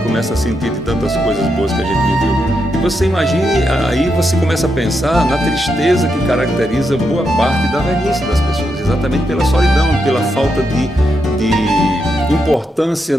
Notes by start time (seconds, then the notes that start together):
Already playing: A1
0.07 D#3 G3 C4 G4 A4
0.22 C4 G4 A4
0.33 D2 D3 A3 C4 F#4 A4
0.61 D3 A3 C4 F#4 A4
0.87 G1 D3 F3 A#3 D4 G4
1.05 E5
1.14 D3 F3 A#3 D4 G4
1.30 A#3 D4 G4 F5
1.40 D2 D3 F3 A#3 D4 G4
1.67 D3 F3 A#3 D4 G4 G5
1.84 A#5
1.93 C2 C3 G3 A#3 E4 G4
2.20 C3 G3 A#3 E4 G4
2.35 A#3 E4 G4
2.46 G1 C3 G3 A#3 E4 G4
2.73 C3 G3 A#3 E4 G4
2.99 F2 F3 C4 E4 A4
3.17 E5
3.27 F3 C4 E4 A4
3.42 C4 E4 A4 G5
3.53 C2 F3 C4 E4 A4 F5
3.79 F3 C4 E4 A4
3.97 E5
4.06 F2 F3 C4 E4 A4
4.32 F3 C4 E4 A4
4.46 C4 E4 A4
4.58 C2 F3 C4 E4 A4
4.85 F3 C4 E4 A4
5.13 A#1 D3 F3 A#3 D4 A4 A5
5.29 G5
5.40 D3 F3 A#3 D4 A4
5.66 F2 D3 F3 A#3 D4 A4 F5
5.93 D3 F3 A#3 D4 A4
6.09 A#3 D4 A4 D5
6.19 A#1 F3 G#3 D4 F4 A#4
6.47 F3 G#3 D4 F4 A#4
6.73 F1 F3 G#3 D4 F4 A#4
6.99 F3 G#3 D4 F4 A#4
7.14 D4 F4 A#4
7.25 D#2 D#3 G3 C4 G4 C5 A5
7.42 G5
7.52 D#3 G3 C4 G4 C5
7.79 A#1 D#3 G3 C4 G4 C5 F5
8.04 D#3 G3 C4 G4 C5
8.21 C4 G4 C5 D5
8.31 D2 D3 F3 C4 D4 G#4
8.58 D3 F3 C4 D4 G#4
8.84 G1 F3 B3 D#4 G4
9.11 F3 B3 D#4 G4
9.26 B3 D#4 G4
9.37 C2 C3 G3 A#3 D#4 G4 A5
9.56 G5
9.64 C3 G3 A#3 D#4 G4
9.90 G2 C3 G3 A#3 D#4 G4 F5
10.17 C3 G3 A#3 D#4 G4
10.32 A#3 D#4 G4
10.36 D#5
10.43 A1 D#3 G3 C4 G4 A4
10.70 D#3 G3 C4 G4 A4
10.96 D2 D3 A3 C4 F#4 A4
11.24 D3 A3 C4 F#4 A4
11.39 C4 F#4 A4
11.49 G1 D3 F3 A#3 D4 G4 A#5
11.67 A5
11.76 D3 F3 A#3 D4 G4
12.02 D2 D3 F3 A#3 D4 G4 G5
12.20 F5
12.30 D3 F3 A#3 D4 G4
12.45 A#3 D4 G4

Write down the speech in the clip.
começa a sentir de tantas coisas boas que a gente viveu. E você imagine, aí você começa a pensar na tristeza que caracteriza boa parte da velhice das pessoas, exatamente pela solidão, pela falta de, de importância